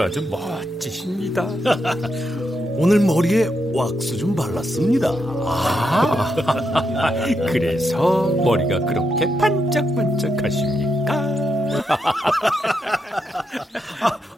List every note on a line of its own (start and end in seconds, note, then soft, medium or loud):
0.00 1.15 A2 medium
0.00 0.44 E3 soft
0.00 0.13 C#4 soft
0.00 0.06 A4 medium
0.06 0.14 A4 medium
0.14 0.22 A4 medium
0.22 0.75 C#4 soft
0.22 0.31 A4 medium
0.31 0.39 A4 medium
0.39 0.47 A4 medium
0.47 0.55 A4 soft
0.55 1.06 E3 soft
0.55 0.63 A4 medium
0.63 0.71 A4 medium
0.71 0.79 A4 medium
0.79 0.83 A4 soft
0.87 1.18 C#4 soft
1.18 1.29 B2 medium
1.18 1.26 A#3 soft
1.18 1.26 D#4 soft
1.18 1.47 F#4 medium
1.26 1.39 B2 soft
1.26 1.33 A#3 soft
1.26 1.34 D#4 soft
1.33 1.41 A#3 soft
1.33 1.43 D#4 soft
1.39 1.49 B2 soft
1.39 1.50 A#3 soft
1.39 1.52 D#4 soft
1.48 1.59 B2 soft
1.48 1.57 A#3 soft
1.48 1.60 D#4 soft
1.48 1.77 G#4 medium
1.57 1.69 B2 soft
1.57 1.64 A#3 soft
1.57 1.68 D#4 soft
1.64 1.73 A#3 soft
1.64 1.76 D#4 soft
1.69 1.79 B2 soft
1.73 1.80 A#3 soft
1.73 1.84 D#4 soft
1.79 1.88 B2 soft
1.79 1.88 A#3 soft
1.79 2.07 A#4 medium
1.84 1.96 A#3 soft
1.84 1.92 D#4 soft
1.88 1.99 B2 soft
1.88 2.00 D#4 soft
1.96 2.09 B2 soft
1.96 2.03 A#3 soft
2.00 2.10 A#3 soft
2.00 2.08 D#4 soft
2.08 2.18 B2 soft
2.08 2.18 A#3 soft
2.08 2.16 D#4 soft
2.08 2.37 D#5 medium
2.16 2.28 B2 soft
2.16 2.26 A#3 soft
2.16 2.25 D#4 soft
2.25 2.39 B2 soft
2.25 2.34 A#3 soft
2.25 2.33 D#4 soft
2.33 2.41 A#3 soft
2.33 2.43 D#4 soft
2.38 2.49 B2 soft
2.38 2.49 A#3 soft
2.38 2.53 B4 medium
2.43 2.52 D#4 soft
2.49 2.58 B2 soft
2.49 2.56 A#3 soft
2.49 2.62 D#4 soft
2.49 2.67 D#5 medium
2.56 2.68 B2 soft
2.56 2.64 A#3 soft
2.62 2.72 A#3 soft
2.62 2.70 D#4 soft
2.66 2.78 B2 soft
2.66 2.78 D#4 soft
2.66 2.73 C#5 medium
2.72 2.80 A#3 soft
2.72 2.80 C#5 medium
2.78 2.88 B2 soft
2.78 2.88 A#3 soft
2.78 2.86 D#4 soft
2.78 2.87 C#5 medium
2.86 2.92 B2 soft
2.86 2.92 A#3 soft
2.86 2.92 D#4 soft
2.86 2.95 C#5 medium
2.95 3.06 B2 soft
2.95 3.03 A#3 soft
2.95 3.04 D#4 soft
2.95 3.02 C#5 medium
3.02 3.15 B2 soft
3.02 3.10 A#3 soft
3.02 3.12 D#4 soft
3.02 3.10 C#5 medium
3.10 3.18 A#3 soft
3.10 3.20 D#4 soft
3.10 3.17 C#5 medium
3.15 3.24 B2 soft
3.15 3.26 A#3 soft
3.15 3.24 C#5 medium
3.20 3.28 D#4 soft
3.20 3.31 C#5 medium
3.24 3.35 B2 soft
3.24 3.34 A#3 soft
3.24 3.36 D#4 soft
3.31 3.45 B2 soft
3.31 3.41 A#3 soft
3.31 3.39 C#5 medium
3.36 3.43 D#4 soft
3.36 3.46 C#5 medium
3.41 3.55 B2 soft
3.41 3.49 A#3 soft
3.41 3.52 D#4 soft
3.46 3.57 A#3 soft
3.46 3.52 C#5 medium
3.52 3.64 B2 soft
3.52 3.60 D#4 soft
3.52 3.70 A#4 medium
3.57 3.65 A#3 soft
3.57 3.68 D#4 soft
3.64 3.75 B2 soft
3.64 3.73 A#3 soft
3.68 3.77 D#4 soft
3.68 3.85 F#4 medium
3.73 3.82 B2 soft
3.73 3.82 A#3 soft
3.73 3.82 D#4 soft
3.85 3.96 B2 medium
3.85 3.93 A#3 soft
3.85 3.93 D#4 soft
3.85 3.93 G#4 medium
3.93 4.12 B2 soft
3.93 4.02 A#3 soft
3.93 4.02 D#4 soft
3.93 4.00 G#4 medium
4.00 4.11 A#3 soft
4.00 4.10 D#4 soft
4.00 4.07 G#4 medium
4.07 4.19 A#3 soft
4.07 4.18 D#4 soft
4.07 4.15 G#4 medium
4.15 4.24 B2 soft
4.15 4.25 D#4 soft
4.15 4.22 G#4 medium
4.19 4.28 A#3 soft
4.19 4.30 G#4 medium
4.24 4.34 B2 soft
4.24 4.34 D#4 soft
4.28 4.37 A#3 soft
4.28 4.38 G#4 medium
4.34 4.44 B2 soft
4.34 4.45 A#3 soft
4.34 4.41 D#4 soft
4.34 4.45 G#4 medium
4.41 4.54 B2 soft
4.41 4.53 A#3 soft
4.41 4.49 D#4 soft
4.45 4.53 G#4 medium
4.49 4.62 A#3 soft
4.49 4.57 D#4 soft
4.49 4.59 G#4 medium
4.54 4.63 B2 soft
4.54 4.65 D#4 soft
4.59 4.71 B2 soft
4.59 4.71 A#3 soft
4.59 4.67 G#4 medium
4.65 4.71 D#4 soft
4.65 4.71 G#4 medium
4.74 4.84 B2 medium
4.74 4.82 C#4 soft
4.74 4.82 D#4 soft
4.74 5.02 A#4 medium
4.82 4.94 B2 soft
4.82 4.90 C#4 soft
4.82 4.88 D#4 soft
4.88 4.98 C#4 soft
4.88 4.96 D#4 soft
4.94 5.05 B2 medium
4.94 5.06 C#4 soft
4.94 5.04 D#4 soft
5.04 5.15 B2 soft
5.04 5.12 C#4 soft
5.04 5.12 D#4 soft
5.04 5.31 B4 medium
5.12 5.25 B2 soft
5.12 5.19 C#4 soft
5.12 5.19 D#4 soft
5.19 5.27 C#4 soft
5.19 5.26 D#4 soft
5.25 5.36 B2 soft
5.25 5.36 C#4 soft
5.25 5.32 D#4 soft
5.32 5.47 B2 soft
5.32 5.43 C#4 soft
5.32 5.39 D#4 soft
5.32 5.47 C#5 medium
5.39 5.49 C#4 soft
5.39 5.46 D#4 soft
5.46 5.59 B2 soft
5.46 5.59 C#4 soft
5.46 5.54 D#4 soft
5.46 5.62 E5 medium
5.54 5.59 D#4 soft
5.63 5.72 G#2 medium
5.63 5.72 B3 soft
5.63 5.70 G#4 soft
5.63 5.91 F#5 medium
5.70 5.82 G#2 soft
5.70 5.80 B3 soft
5.70 5.78 G#4 soft
5.78 5.88 B3 soft
5.78 5.85 G#4 soft
5.82 5.91 G#2 soft
5.82 5.93 G#4 soft
5.88 6.01 G#2 soft
5.88 5.96 B3 soft
5.88 6.20 D#5 medium
5.93 6.04 B3 soft
5.93 5.99 G#4 soft
5.99 6.11 G#2 medium
5.99 6.06 G#4 soft
6.04 6.14 B3 soft
6.04 6.13 G#4 soft
6.11 6.20 G#2 soft
6.11 6.22 B3 soft
6.11 6.19 G#4 soft
6.19 6.31 G#2 soft
6.19 6.30 B3 soft
6.19 6.27 G#4 soft
6.19 6.28 E5 medium
6.27 6.38 B3 soft
6.27 6.34 G#4 soft
6.27 6.34 E5 medium
6.31 6.42 G#2 soft
6.31 6.42 G#4 soft
6.31 6.41 E5 medium
6.38 6.48 B3 soft
6.38 6.48 E5 medium
6.42 6.48 G#2 soft
6.42 6.48 G#4 soft
6.48 6.60 F#2 medium
6.48 6.59 A#3 medium
6.48 6.57 G#4 medium
6.48 6.55 E5 medium
6.55 6.68 A#3 soft
6.55 6.64 G#4 soft
6.55 6.61 E5 medium
6.60 6.71 F#2 medium
6.60 6.71 G#4 soft
6.60 6.67 E5 medium
6.67 6.81 F#2 medium
6.67 6.76 A#3 soft
6.67 6.78 G#4 soft
6.67 6.74 E5 medium
6.74 6.84 A#3 soft
6.74 6.86 G#4 soft
6.74 6.81 E5 medium
6.81 6.92 F#2 soft
6.81 6.92 A#3 soft
6.81 6.88 E5 medium
6.86 6.93 G#4 soft
6.86 6.94 E5 medium
6.92 7.03 F#2 medium
6.92 7.00 A#3 soft
6.92 7.00 G#4 soft
6.92 7.01 E5 medium
7.00 7.13 F#2 medium
7.00 7.08 A#3 soft
7.00 7.09 G#4 soft
7.00 7.05 E5 medium
7.08 7.17 A#3 soft
7.08 7.15 G#4 soft
7.08 7.36 C#5 medium
7.13 7.24 F#2 medium
7.13 7.24 A#3 soft
7.13 7.23 G#4 soft
7.23 7.35 F#2 medium
7.23 7.35 A#3 soft
7.23 7.30 G#4 soft
7.30 7.35 G#4 soft
7.37 7.48 E3 medium
7.37 7.46 B3 soft
7.37 7.46 G#4 soft
7.37 7.45 B4 medium
7.45 7.56 E3 soft
7.45 7.55 B3 soft
7.45 7.54 G#4 soft
7.45 7.53 B4 medium
7.53 7.66 E3 medium
7.53 7.62 B3 soft
7.53 7.62 G#4 soft
7.53 7.60 B4 medium
7.60 7.70 B3 soft
7.60 7.70 G#4 soft
7.60 7.66 B4 medium
7.66 7.75 E3 soft
7.66 7.73 B4 medium
7.70 7.77 B3 soft
7.70 7.78 G#4 soft
7.70 7.80 B4 medium
7.75 7.83 E3 medium
7.75 7.85 B3 soft
7.75 7.86 G#4 soft
7.80 7.93 E3 soft
7.80 7.87 B4 medium
7.85 7.92 B3 soft
7.85 7.95 G#4 soft
7.85 7.94 B4 medium
7.92 8.02 E3 soft
7.92 8.01 B3 soft
7.92 8.02 G#4 soft
7.92 8.01 B4 medium
8.01 8.11 E3 soft
8.01 8.08 B3 soft
8.01 8.10 G#4 soft
8.01 8.08 B4 medium
8.08 8.21 E3 medium
8.08 8.16 B3 soft
8.08 8.17 G#4 soft
8.08 8.15 B4 medium
8.15 8.21 B3 soft
8.15 8.21 G#4 soft
8.15 8.20 B4 medium
8.24 8.33 C#3 medium
8.24 8.32 B3 medium
8.24 8.32 F4 medium
8.24 8.38 C#5 loud
8.32 8.42 C#3 medium
8.32 8.41 B3 soft
8.32 8.39 F4 soft
8.38 8.53 C#3 medium
8.38 8.48 B3 soft
8.38 8.48 F4 soft
8.38 8.53 F5 loud
8.48 8.56 B3 soft
8.48 8.55 F4 soft
8.53 8.62 C#3 medium
8.53 8.64 B3 soft
8.53 8.63 F4 medium
8.53 8.81 D#5 loud
8.62 8.72 C#3 medium
8.62 8.72 B3 soft
8.62 8.71 F4 soft
8.71 8.81 C#3 medium
8.71 8.80 B3 medium
8.71 8.79 F4 soft
8.79 8.90 C#3 medium
8.79 8.88 B3 soft
8.79 8.86 F4 soft
8.79 8.96 F5 loud
8.86 8.98 C#3 medium
8.86 8.95 B3 soft
8.86 8.94 F4 medium
8.94 9.08 C#3 medium
8.94 9.02 B3 soft
8.94 9.01 F4 soft
8.94 9.10 F#5 medium
9.01 9.09 B3 soft
9.01 9.09 F4 soft
9.08 9.18 C#3 medium
9.08 9.16 B3 soft
9.08 9.17 F4 soft
9.08 9.38 G#5 loud
9.16 9.27 C#3 medium
9.16 9.24 B3 medium
9.16 9.27 F4 soft
9.24 9.38 C#3 medium
9.24 9.32 B3 soft
9.24 9.35 F4 soft
9.32 9.41 B3 soft
9.32 9.42 F4 soft
9.38 9.48 C#3 medium
9.38 9.48 B3 soft
9.38 9.67 D#5 loud
9.42 9.50 F4 soft
9.48 9.57 C#3 medium
9.48 9.55 B3 soft
9.48 9.57 F4 soft
9.55 9.66 C#3 medium
9.55 9.63 B3 soft
9.55 9.66 F4 soft
9.63 9.74 C#3 medium
9.63 9.71 B3 medium
9.63 9.74 F4 medium
9.68 9.78 B3 soft
9.68 9.96 F5 medium
9.74 9.83 C#3 medium
9.74 9.83 F4 soft
9.78 9.86 B3 soft
9.83 9.93 C#3 medium
9.83 9.93 B3 soft
9.83 9.93 F4 soft
9.96 10.06 C#3 medium
9.96 10.05 G#3 medium
9.96 10.03 F#4 medium
9.96 10.25 E5 loud
10.03 10.14 C#3 medium
10.03 10.14 G#3 soft
10.03 10.12 F#4 soft
10.12 10.24 C#3 medium
10.12 10.24 G#3 soft
10.12 10.20 F#4 medium
10.20 10.33 G#3 soft
10.20 10.27 F#4 soft
10.24 10.33 C#3 medium
10.24 10.35 F#4 soft
10.24 10.54 D#5 medium
10.33 10.43 C#3 medium
10.33 10.41 G#3 soft
10.33 10.42 F#4 soft
10.41 10.52 C#3 medium
10.41 10.50 G#3 soft
10.41 10.49 F#4 soft
10.49 10.62 C#3 medium
10.49 10.58 G#3 soft
10.49 10.57 F#4 soft
10.55 10.68 G#3 soft
10.55 10.65 F#4 medium
10.55 10.82 E5 medium
10.62 10.72 C#3 medium
10.62 10.73 F#4 soft
10.68 10.75 G#3 soft
10.72 10.81 C#3 medium
10.72 10.81 G#3 soft
10.72 10.81 F#4 soft
10.83 10.94 C#3 medium
10.83 10.91 G#3 soft
10.83 10.91 F#4 medium
10.83 10.90 E5 medium
10.90 11.03 C#3 medium
10.90 11.00 G#3 soft
10.90 10.99 F#4 soft
10.90 10.98 E5 medium
10.98 11.08 G#3 soft
10.98 11.06 F#4 soft
10.98 11.05 E5 medium
11.03 11.12 C#3 medium
11.03 11.13 F#4 soft
11.03 11.11 E5 medium
11.08 11.22 C#3 soft
11.08 11.15 G#3 soft
11.08 11.19 E5 medium
11.13 11.24 G#3 soft
11.13 11.20 F#4 soft
11.19 11.32 C#3 medium
11.19 11.28 F#4 soft
11.19 11.26 E5 medium
11.24 11.32 G#3 soft
11.24 11.33 E5 medium
11.28 11.36 F#4 soft
11.32 11.42 C#3 soft
11.32 11.41 G#3 soft
11.32 11.44 F#4 soft
11.32 11.40 E5 medium
11.40 11.51 C#3 medium
11.40 11.49 G#3 soft
11.40 11.51 F#4 soft
11.40 11.47 E5 medium
11.47 11.58 G#3 soft
11.47 11.59 F#4 soft
11.47 11.53 E5 medium
11.51 11.59 C#3 soft
11.51 11.60 E5 medium
11.58 11.70 C#3 medium
11.58 11.65 G#3 soft
11.58 11.69 F#4 soft
11.58 11.66 E5 medium
11.65 11.69 G#3 soft
11.65 11.69 E5 medium
11.72 11.80 C#3 medium
11.72 11.80 A#3 medium
11.72 11.80 F4 medium
11.72 11.80 G#4 medium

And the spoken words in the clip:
아주 멋지십니다. 오늘 머리에 왁스 좀 발랐습니다. 아, 그래서 머리가 그렇게 반짝반짝하십니까?